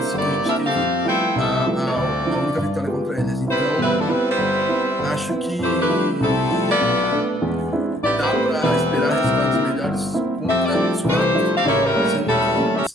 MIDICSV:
0, 0, Header, 1, 3, 480
1, 0, Start_track
1, 0, Key_signature, 0, "major"
1, 0, Tempo, 302877
1, 1179, Time_signature, 4, 2, 24, 8
1, 20392, End_track
2, 0, Start_track
2, 0, Title_t, "Saxophone section"
2, 0, Program_c, 0, 65
2, 0, Note_on_c, 0, 58, 68
2, 0, Note_on_c, 0, 64, 67
2, 0, Note_on_c, 0, 67, 68
2, 0, Note_on_c, 0, 72, 81
2, 237, Note_off_c, 0, 64, 0
2, 239, Note_off_c, 0, 72, 0
2, 241, Note_off_c, 0, 67, 0
2, 244, Note_off_c, 0, 58, 0
2, 276, Note_on_c, 0, 58, 73
2, 286, Note_on_c, 0, 64, 72
2, 289, Note_on_c, 0, 67, 72
2, 289, Note_on_c, 0, 74, 83
2, 696, Note_off_c, 0, 58, 0
2, 701, Note_off_c, 0, 64, 0
2, 703, Note_off_c, 0, 67, 0
2, 703, Note_off_c, 0, 74, 0
2, 769, Note_on_c, 0, 62, 70
2, 770, Note_on_c, 0, 70, 74
2, 772, Note_on_c, 0, 76, 85
2, 778, Note_on_c, 0, 67, 75
2, 886, Note_off_c, 0, 62, 0
2, 887, Note_off_c, 0, 70, 0
2, 888, Note_off_c, 0, 76, 0
2, 893, Note_off_c, 0, 67, 0
2, 1052, Note_on_c, 0, 77, 89
2, 1055, Note_on_c, 0, 60, 76
2, 1058, Note_on_c, 0, 67, 77
2, 1063, Note_on_c, 0, 69, 73
2, 1645, Note_off_c, 0, 77, 0
2, 1646, Note_off_c, 0, 60, 0
2, 1648, Note_off_c, 0, 67, 0
2, 1650, Note_off_c, 0, 69, 0
2, 1710, Note_on_c, 0, 72, 71
2, 1712, Note_on_c, 0, 79, 86
2, 1713, Note_on_c, 0, 64, 77
2, 1719, Note_on_c, 0, 69, 80
2, 2134, Note_off_c, 0, 72, 0
2, 2135, Note_off_c, 0, 79, 0
2, 2136, Note_off_c, 0, 64, 0
2, 2139, Note_off_c, 0, 69, 0
2, 2190, Note_on_c, 0, 60, 74
2, 2193, Note_on_c, 0, 67, 78
2, 2195, Note_on_c, 0, 69, 79
2, 2195, Note_on_c, 0, 76, 95
2, 2647, Note_off_c, 0, 60, 0
2, 2648, Note_off_c, 0, 67, 0
2, 2649, Note_off_c, 0, 69, 0
2, 2649, Note_off_c, 0, 76, 0
2, 2966, Note_on_c, 0, 60, 67
2, 2968, Note_on_c, 0, 65, 70
2, 2968, Note_on_c, 0, 74, 84
2, 2977, Note_on_c, 0, 69, 74
2, 4025, Note_off_c, 0, 60, 0
2, 4031, Note_off_c, 0, 69, 0
2, 4322, Note_off_c, 0, 65, 0
2, 4322, Note_off_c, 0, 74, 0
2, 5560, Note_on_c, 0, 71, 81
2, 5561, Note_on_c, 0, 72, 91
2, 5569, Note_on_c, 0, 55, 73
2, 5570, Note_on_c, 0, 64, 78
2, 5982, Note_off_c, 0, 71, 0
2, 5983, Note_off_c, 0, 72, 0
2, 5987, Note_off_c, 0, 55, 0
2, 5987, Note_off_c, 0, 64, 0
2, 6036, Note_on_c, 0, 64, 86
2, 6038, Note_on_c, 0, 60, 80
2, 6040, Note_on_c, 0, 55, 80
2, 6041, Note_on_c, 0, 71, 99
2, 6288, Note_off_c, 0, 64, 0
2, 6289, Note_off_c, 0, 60, 0
2, 6290, Note_off_c, 0, 55, 0
2, 6291, Note_off_c, 0, 71, 0
2, 6332, Note_on_c, 0, 53, 74
2, 6339, Note_on_c, 0, 59, 69
2, 6341, Note_on_c, 0, 69, 83
2, 6346, Note_on_c, 0, 62, 73
2, 6492, Note_off_c, 0, 53, 0
2, 6496, Note_off_c, 0, 59, 0
2, 6497, Note_off_c, 0, 69, 0
2, 6499, Note_off_c, 0, 62, 0
2, 6513, Note_on_c, 0, 71, 84
2, 6516, Note_on_c, 0, 64, 78
2, 6517, Note_on_c, 0, 55, 80
2, 6520, Note_on_c, 0, 60, 74
2, 6786, Note_off_c, 0, 71, 0
2, 6787, Note_off_c, 0, 64, 0
2, 6788, Note_off_c, 0, 55, 0
2, 6789, Note_off_c, 0, 60, 0
2, 6821, Note_on_c, 0, 55, 74
2, 6823, Note_on_c, 0, 72, 86
2, 6824, Note_on_c, 0, 71, 76
2, 6826, Note_on_c, 0, 64, 74
2, 8354, Note_off_c, 0, 55, 0
2, 8355, Note_off_c, 0, 71, 0
2, 8355, Note_off_c, 0, 72, 0
2, 8357, Note_off_c, 0, 64, 0
2, 8920, Note_on_c, 0, 64, 68
2, 8925, Note_on_c, 0, 72, 85
2, 8926, Note_on_c, 0, 57, 78
2, 8927, Note_on_c, 0, 67, 72
2, 9170, Note_off_c, 0, 64, 0
2, 9173, Note_off_c, 0, 72, 0
2, 9174, Note_off_c, 0, 57, 0
2, 9174, Note_off_c, 0, 67, 0
2, 9209, Note_on_c, 0, 57, 68
2, 9212, Note_on_c, 0, 71, 79
2, 9215, Note_on_c, 0, 64, 75
2, 9222, Note_on_c, 0, 67, 73
2, 9634, Note_off_c, 0, 57, 0
2, 9635, Note_off_c, 0, 71, 0
2, 9637, Note_off_c, 0, 64, 0
2, 9641, Note_off_c, 0, 67, 0
2, 9875, Note_on_c, 0, 55, 77
2, 9875, Note_on_c, 0, 69, 88
2, 9877, Note_on_c, 0, 64, 76
2, 9879, Note_on_c, 0, 60, 81
2, 10573, Note_off_c, 0, 55, 0
2, 10573, Note_off_c, 0, 69, 0
2, 10574, Note_off_c, 0, 64, 0
2, 10576, Note_off_c, 0, 60, 0
2, 10626, Note_on_c, 0, 59, 84
2, 10626, Note_on_c, 0, 74, 105
2, 10627, Note_on_c, 0, 65, 87
2, 10628, Note_on_c, 0, 69, 89
2, 11509, Note_off_c, 0, 74, 0
2, 11510, Note_off_c, 0, 59, 0
2, 11510, Note_off_c, 0, 65, 0
2, 11511, Note_off_c, 0, 69, 0
2, 12741, Note_on_c, 0, 74, 87
2, 12744, Note_on_c, 0, 64, 78
2, 12744, Note_on_c, 0, 67, 79
2, 12748, Note_on_c, 0, 59, 78
2, 12998, Note_off_c, 0, 74, 0
2, 12999, Note_off_c, 0, 67, 0
2, 13000, Note_off_c, 0, 64, 0
2, 13002, Note_off_c, 0, 59, 0
2, 13024, Note_on_c, 0, 64, 72
2, 13025, Note_on_c, 0, 55, 70
2, 13029, Note_on_c, 0, 72, 82
2, 13032, Note_on_c, 0, 71, 76
2, 13458, Note_off_c, 0, 64, 0
2, 13459, Note_off_c, 0, 55, 0
2, 13461, Note_off_c, 0, 72, 0
2, 13462, Note_off_c, 0, 71, 0
2, 13656, Note_on_c, 0, 60, 82
2, 13656, Note_on_c, 0, 71, 92
2, 13657, Note_on_c, 0, 64, 80
2, 13663, Note_on_c, 0, 55, 84
2, 14379, Note_off_c, 0, 60, 0
2, 14379, Note_off_c, 0, 71, 0
2, 14380, Note_off_c, 0, 64, 0
2, 14383, Note_off_c, 0, 55, 0
2, 14422, Note_on_c, 0, 76, 99
2, 14427, Note_on_c, 0, 60, 90
2, 14428, Note_on_c, 0, 67, 84
2, 14430, Note_on_c, 0, 70, 83
2, 15389, Note_off_c, 0, 76, 0
2, 15391, Note_off_c, 0, 60, 0
2, 15391, Note_off_c, 0, 67, 0
2, 15392, Note_off_c, 0, 70, 0
2, 16612, Note_on_c, 0, 69, 82
2, 16614, Note_on_c, 0, 60, 87
2, 16615, Note_on_c, 0, 76, 102
2, 16620, Note_on_c, 0, 67, 85
2, 16853, Note_off_c, 0, 60, 0
2, 16853, Note_off_c, 0, 69, 0
2, 16854, Note_off_c, 0, 76, 0
2, 16857, Note_off_c, 0, 67, 0
2, 16885, Note_on_c, 0, 74, 98
2, 16891, Note_on_c, 0, 60, 79
2, 16893, Note_on_c, 0, 69, 83
2, 16898, Note_on_c, 0, 67, 78
2, 17339, Note_off_c, 0, 74, 0
2, 17342, Note_off_c, 0, 60, 0
2, 17343, Note_off_c, 0, 69, 0
2, 17346, Note_off_c, 0, 67, 0
2, 17563, Note_on_c, 0, 57, 84
2, 17563, Note_on_c, 0, 64, 81
2, 17564, Note_on_c, 0, 72, 98
2, 17566, Note_on_c, 0, 67, 89
2, 18253, Note_off_c, 0, 57, 0
2, 18253, Note_off_c, 0, 64, 0
2, 18253, Note_off_c, 0, 72, 0
2, 18255, Note_off_c, 0, 67, 0
2, 18327, Note_on_c, 0, 60, 89
2, 18329, Note_on_c, 0, 69, 79
2, 18331, Note_on_c, 0, 67, 84
2, 18333, Note_on_c, 0, 77, 106
2, 18484, Note_off_c, 0, 60, 0
2, 18485, Note_off_c, 0, 69, 0
2, 18486, Note_off_c, 0, 67, 0
2, 18487, Note_off_c, 0, 77, 0
2, 18504, Note_on_c, 0, 73, 97
2, 18510, Note_on_c, 0, 67, 86
2, 18511, Note_on_c, 0, 58, 91
2, 18515, Note_on_c, 0, 64, 92
2, 18756, Note_off_c, 0, 73, 0
2, 18760, Note_off_c, 0, 67, 0
2, 18761, Note_off_c, 0, 58, 0
2, 18763, Note_off_c, 0, 64, 0
2, 18789, Note_on_c, 0, 55, 83
2, 18794, Note_on_c, 0, 64, 85
2, 18798, Note_on_c, 0, 61, 89
2, 18799, Note_on_c, 0, 70, 97
2, 19250, Note_off_c, 0, 55, 0
2, 19252, Note_off_c, 0, 64, 0
2, 19255, Note_off_c, 0, 61, 0
2, 19255, Note_off_c, 0, 70, 0
2, 19464, Note_on_c, 0, 69, 99
2, 19467, Note_on_c, 0, 55, 87
2, 19472, Note_on_c, 0, 64, 85
2, 19480, Note_on_c, 0, 61, 88
2, 20162, Note_off_c, 0, 69, 0
2, 20164, Note_off_c, 0, 55, 0
2, 20167, Note_off_c, 0, 64, 0
2, 20171, Note_off_c, 0, 61, 0
2, 20223, Note_on_c, 0, 70, 85
2, 20224, Note_on_c, 0, 67, 76
2, 20225, Note_on_c, 0, 76, 93
2, 20233, Note_on_c, 0, 61, 87
2, 20392, Note_off_c, 0, 61, 0
2, 20392, Note_off_c, 0, 67, 0
2, 20392, Note_off_c, 0, 70, 0
2, 20392, Note_off_c, 0, 76, 0
2, 20392, End_track
3, 0, Start_track
3, 0, Title_t, "Grand piano"
3, 0, Program_c, 1, 0
3, 224, Note_on_c, 1, 31, 59
3, 634, Note_off_c, 1, 31, 0
3, 716, Note_on_c, 1, 58, 49
3, 718, Note_on_c, 1, 60, 43
3, 724, Note_on_c, 1, 62, 41
3, 727, Note_on_c, 1, 64, 52
3, 1021, Note_off_c, 1, 58, 0
3, 1023, Note_off_c, 1, 60, 0
3, 1025, Note_off_c, 1, 62, 0
3, 1027, Note_off_c, 1, 64, 0
3, 1194, Note_on_c, 1, 41, 58
3, 1600, Note_off_c, 1, 41, 0
3, 1663, Note_on_c, 1, 53, 49
3, 1666, Note_on_c, 1, 55, 42
3, 1671, Note_on_c, 1, 59, 40
3, 1673, Note_on_c, 1, 64, 51
3, 1674, Note_on_c, 1, 57, 42
3, 1976, Note_off_c, 1, 53, 0
3, 1978, Note_off_c, 1, 55, 0
3, 1980, Note_off_c, 1, 59, 0
3, 1981, Note_off_c, 1, 57, 0
3, 1981, Note_off_c, 1, 64, 0
3, 2149, Note_on_c, 1, 36, 57
3, 2558, Note_off_c, 1, 36, 0
3, 2628, Note_on_c, 1, 53, 48
3, 2634, Note_on_c, 1, 55, 42
3, 2634, Note_on_c, 1, 57, 44
3, 2635, Note_on_c, 1, 59, 42
3, 2640, Note_on_c, 1, 64, 49
3, 2939, Note_off_c, 1, 53, 0
3, 2942, Note_off_c, 1, 55, 0
3, 2942, Note_off_c, 1, 57, 0
3, 2943, Note_off_c, 1, 59, 0
3, 2945, Note_off_c, 1, 64, 0
3, 3109, Note_on_c, 1, 38, 58
3, 3519, Note_off_c, 1, 38, 0
3, 3582, Note_on_c, 1, 60, 40
3, 3584, Note_on_c, 1, 53, 45
3, 3588, Note_on_c, 1, 62, 45
3, 3596, Note_on_c, 1, 64, 50
3, 3897, Note_off_c, 1, 60, 0
3, 3898, Note_off_c, 1, 53, 0
3, 3900, Note_off_c, 1, 62, 0
3, 3904, Note_off_c, 1, 64, 0
3, 4078, Note_on_c, 1, 43, 59
3, 4484, Note_off_c, 1, 43, 0
3, 4546, Note_on_c, 1, 56, 47
3, 4551, Note_on_c, 1, 59, 47
3, 4552, Note_on_c, 1, 65, 43
3, 4555, Note_on_c, 1, 67, 54
3, 4860, Note_off_c, 1, 56, 0
3, 4862, Note_off_c, 1, 59, 0
3, 4863, Note_off_c, 1, 65, 0
3, 4864, Note_off_c, 1, 67, 0
3, 5032, Note_on_c, 1, 36, 58
3, 5442, Note_off_c, 1, 36, 0
3, 5503, Note_on_c, 1, 59, 45
3, 5503, Note_on_c, 1, 60, 43
3, 5515, Note_on_c, 1, 64, 50
3, 5819, Note_off_c, 1, 59, 0
3, 5819, Note_off_c, 1, 60, 0
3, 5825, Note_off_c, 1, 64, 0
3, 5992, Note_on_c, 1, 47, 57
3, 5994, Note_on_c, 1, 31, 62
3, 6402, Note_off_c, 1, 47, 0
3, 6403, Note_off_c, 1, 31, 0
3, 6464, Note_on_c, 1, 59, 48
3, 6467, Note_on_c, 1, 60, 46
3, 6472, Note_on_c, 1, 64, 55
3, 6780, Note_off_c, 1, 59, 0
3, 6781, Note_off_c, 1, 60, 0
3, 6784, Note_off_c, 1, 64, 0
3, 6945, Note_on_c, 1, 31, 61
3, 7359, Note_off_c, 1, 31, 0
3, 7427, Note_on_c, 1, 59, 46
3, 7431, Note_on_c, 1, 60, 42
3, 7434, Note_on_c, 1, 64, 52
3, 7742, Note_off_c, 1, 59, 0
3, 7743, Note_off_c, 1, 60, 0
3, 7745, Note_off_c, 1, 64, 0
3, 7909, Note_on_c, 1, 31, 60
3, 8321, Note_off_c, 1, 31, 0
3, 8379, Note_on_c, 1, 59, 48
3, 8383, Note_on_c, 1, 60, 47
3, 8395, Note_on_c, 1, 64, 52
3, 8697, Note_off_c, 1, 59, 0
3, 8699, Note_off_c, 1, 60, 0
3, 8705, Note_off_c, 1, 64, 0
3, 8863, Note_on_c, 1, 41, 63
3, 9277, Note_off_c, 1, 41, 0
3, 9344, Note_on_c, 1, 53, 51
3, 9348, Note_on_c, 1, 55, 44
3, 9353, Note_on_c, 1, 57, 47
3, 9357, Note_on_c, 1, 64, 53
3, 9659, Note_off_c, 1, 53, 0
3, 9662, Note_off_c, 1, 55, 0
3, 9664, Note_off_c, 1, 57, 0
3, 9666, Note_off_c, 1, 64, 0
3, 9832, Note_on_c, 1, 36, 61
3, 10242, Note_off_c, 1, 36, 0
3, 10313, Note_on_c, 1, 53, 50
3, 10319, Note_on_c, 1, 55, 49
3, 10319, Note_on_c, 1, 57, 46
3, 10323, Note_on_c, 1, 64, 59
3, 10623, Note_off_c, 1, 53, 0
3, 10626, Note_off_c, 1, 57, 0
3, 10627, Note_off_c, 1, 55, 0
3, 10629, Note_off_c, 1, 64, 0
3, 10793, Note_on_c, 1, 47, 65
3, 10795, Note_on_c, 1, 35, 59
3, 11201, Note_off_c, 1, 47, 0
3, 11203, Note_off_c, 1, 35, 0
3, 11276, Note_on_c, 1, 57, 49
3, 11280, Note_on_c, 1, 59, 47
3, 11288, Note_on_c, 1, 62, 57
3, 11584, Note_off_c, 1, 57, 0
3, 11586, Note_off_c, 1, 59, 0
3, 11590, Note_off_c, 1, 62, 0
3, 11755, Note_on_c, 1, 40, 62
3, 11755, Note_on_c, 1, 56, 63
3, 12162, Note_off_c, 1, 40, 0
3, 12162, Note_off_c, 1, 56, 0
3, 12239, Note_on_c, 1, 56, 50
3, 12242, Note_on_c, 1, 60, 50
3, 12245, Note_on_c, 1, 62, 50
3, 12247, Note_on_c, 1, 64, 60
3, 12545, Note_off_c, 1, 56, 0
3, 12547, Note_off_c, 1, 60, 0
3, 12548, Note_off_c, 1, 62, 0
3, 12549, Note_off_c, 1, 64, 0
3, 12725, Note_on_c, 1, 33, 66
3, 13127, Note_off_c, 1, 33, 0
3, 13194, Note_on_c, 1, 57, 54
3, 13199, Note_on_c, 1, 59, 48
3, 13204, Note_on_c, 1, 60, 51
3, 13207, Note_on_c, 1, 67, 57
3, 13502, Note_off_c, 1, 57, 0
3, 13505, Note_off_c, 1, 59, 0
3, 13507, Note_off_c, 1, 60, 0
3, 13509, Note_off_c, 1, 67, 0
3, 13680, Note_on_c, 1, 28, 61
3, 13681, Note_on_c, 1, 40, 67
3, 14084, Note_off_c, 1, 28, 0
3, 14084, Note_off_c, 1, 40, 0
3, 14150, Note_on_c, 1, 57, 52
3, 14156, Note_on_c, 1, 59, 51
3, 14160, Note_on_c, 1, 60, 53
3, 14164, Note_on_c, 1, 67, 63
3, 14459, Note_off_c, 1, 57, 0
3, 14462, Note_off_c, 1, 59, 0
3, 14464, Note_off_c, 1, 60, 0
3, 14466, Note_off_c, 1, 67, 0
3, 14639, Note_on_c, 1, 36, 62
3, 15043, Note_off_c, 1, 36, 0
3, 15102, Note_on_c, 1, 58, 48
3, 15110, Note_on_c, 1, 60, 46
3, 15117, Note_on_c, 1, 64, 56
3, 15415, Note_off_c, 1, 58, 0
3, 15419, Note_off_c, 1, 60, 0
3, 15422, Note_off_c, 1, 64, 0
3, 15587, Note_on_c, 1, 31, 63
3, 15996, Note_off_c, 1, 31, 0
3, 16063, Note_on_c, 1, 58, 49
3, 16069, Note_on_c, 1, 60, 48
3, 16078, Note_on_c, 1, 64, 57
3, 16375, Note_off_c, 1, 58, 0
3, 16378, Note_off_c, 1, 60, 0
3, 16382, Note_off_c, 1, 64, 0
3, 16554, Note_on_c, 1, 41, 64
3, 16959, Note_off_c, 1, 41, 0
3, 17025, Note_on_c, 1, 53, 48
3, 17028, Note_on_c, 1, 55, 46
3, 17029, Note_on_c, 1, 57, 47
3, 17036, Note_on_c, 1, 62, 48
3, 17038, Note_on_c, 1, 64, 55
3, 17335, Note_off_c, 1, 53, 0
3, 17337, Note_off_c, 1, 55, 0
3, 17337, Note_off_c, 1, 57, 0
3, 17341, Note_off_c, 1, 62, 0
3, 17342, Note_off_c, 1, 64, 0
3, 17503, Note_on_c, 1, 36, 61
3, 17506, Note_on_c, 1, 52, 60
3, 17912, Note_off_c, 1, 36, 0
3, 17914, Note_off_c, 1, 52, 0
3, 17980, Note_on_c, 1, 53, 51
3, 17985, Note_on_c, 1, 57, 47
3, 17986, Note_on_c, 1, 55, 48
3, 17987, Note_on_c, 1, 62, 48
3, 17993, Note_on_c, 1, 64, 60
3, 18292, Note_off_c, 1, 53, 0
3, 18295, Note_off_c, 1, 55, 0
3, 18295, Note_off_c, 1, 57, 0
3, 18296, Note_off_c, 1, 62, 0
3, 18299, Note_off_c, 1, 64, 0
3, 18463, Note_on_c, 1, 33, 69
3, 18464, Note_on_c, 1, 49, 63
3, 18872, Note_off_c, 1, 33, 0
3, 18872, Note_off_c, 1, 49, 0
3, 18941, Note_on_c, 1, 55, 53
3, 18944, Note_on_c, 1, 57, 46
3, 18946, Note_on_c, 1, 58, 48
3, 18954, Note_on_c, 1, 61, 59
3, 19252, Note_off_c, 1, 55, 0
3, 19254, Note_off_c, 1, 57, 0
3, 19255, Note_off_c, 1, 58, 0
3, 19259, Note_off_c, 1, 61, 0
3, 19424, Note_on_c, 1, 28, 63
3, 19832, Note_off_c, 1, 28, 0
3, 19904, Note_on_c, 1, 55, 55
3, 19907, Note_on_c, 1, 57, 48
3, 19909, Note_on_c, 1, 58, 52
3, 19916, Note_on_c, 1, 61, 58
3, 20213, Note_off_c, 1, 55, 0
3, 20215, Note_off_c, 1, 57, 0
3, 20216, Note_off_c, 1, 58, 0
3, 20219, Note_off_c, 1, 61, 0
3, 20392, End_track
0, 0, End_of_file